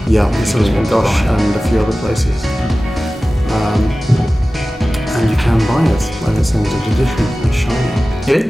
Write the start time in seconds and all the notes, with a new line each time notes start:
Already playing: G#3 A#3 C#4 F#4 G#4 F#5
0.07 kick, closed hi-hat, tambourine
0.21 muted clean electric guitar stroke, kick, tambourine
0.32 F#2 G#3 A#3 C#4 E4 G#4 A#4, open hi-hat, tambourine
0.48 muted slap bass stroke, closed hi-hat, tambourine
0.59 C#2, kick, snare, closed hi-hat, tambourine
0.73 F#2 E4 G#4 C#5
0.85 muted slap bass stroke, open hi-hat, tambourine
1.00 E1, closed hi-hat, tambourine
1.11 D#2 F#3 A#3 C#4 D#4, kick, closed hi-hat, tambourine
1.27 kick, closed hi-hat
1.38 D#4 F#4 C#5, snare, open hi-hat, tambourine
1.53 closed hi-hat, tambourine
1.64 kick, snare, closed hi-hat, tambourine
1.79 A#1, closed hi-hat
1.91 open hi-hat, tambourine
2.06 D#2, closed hi-hat, tambourine
2.17 D#2, kick, closed hi-hat, tambourine
2.31 muted clean electric guitar stroke, open hi-hat, tambourine
2.43 C#2 D#4 F#4 C#5, open hi-hat, tambourine
2.58 A#1, closed hi-hat, tambourine
2.70 F#3 A#3 C#4 D#4, kick, snare, closed hi-hat, tambourine
2.84 D#4 F#4 C#5
2.96 D#2 F#3 A#3 C#4 D#4, open hi-hat, tambourine
3.11 closed hi-hat, tambourine
3.22 C#2 E3 G#3 B3 F#4, kick, closed hi-hat, tambourine
3.37 kick, closed hi-hat
3.48 D#4 E4 B4, snare, open hi-hat, tambourine
3.63 closed hi-hat, tambourine
3.75 kick, snare, closed hi-hat, tambourine
3.90 C#3, closed hi-hat
4.01 muted slap bass stroke, open hi-hat, tambourine
4.16 C#2, closed hi-hat, tambourine
4.28 kick, closed hi-hat, tambourine
4.42 muted clean electric guitar stroke, kick, tambourine
4.54 C#3 D#4 E4 B4, open hi-hat, tambourine
4.68 muted slap bass stroke, closed hi-hat, tambourine
4.80 G#2 E3 G#3 B3 D#4, kick, snare, closed hi-hat, tambourine
4.95 C#3 D#4 E4 B4
5.06 E3 G#3 B3 D#4, muted slap bass stroke, open hi-hat, tambourine
5.21 B1, closed hi-hat, tambourine
5.32 G#1 F#3 B3 D#4 F#4 F#5, kick, closed hi-hat, tambourine
5.47 kick, closed hi-hat
5.59 F#4 G#4 B4, snare, open hi-hat, tambourine
5.74 closed hi-hat, tambourine
5.86 kick, snare, closed hi-hat, tambourine
6.00 G#2, closed hi-hat
6.12 open hi-hat, tambourine
6.26 G#1, closed hi-hat, tambourine
6.38 G#1, kick, closed hi-hat, tambourine
6.52 muted clean electric guitar stroke, open hi-hat, tambourine
6.64 F#1 F#4 G#4 B4, open hi-hat, tambourine
6.79 G#2, closed hi-hat, tambourine
6.91 F#3 A#3 B3 D#4, kick, snare, closed hi-hat, tambourine
7.05 F#4 G#4 B4
7.17 G#1 F#3 A#3 B3 D#4, open hi-hat, tambourine
7.32 closed hi-hat, tambourine
7.43 F#1 G#3 A#3 C#4 G#4, kick, closed hi-hat, tambourine
7.58 kick, closed hi-hat
7.69 E4 G#4 A#4, snare, open hi-hat, tambourine
7.84 closed hi-hat, tambourine
7.96 kick, snare, closed hi-hat, tambourine
8.11 F#2, closed hi-hat
8.22 muted slap bass stroke, open hi-hat, tambourine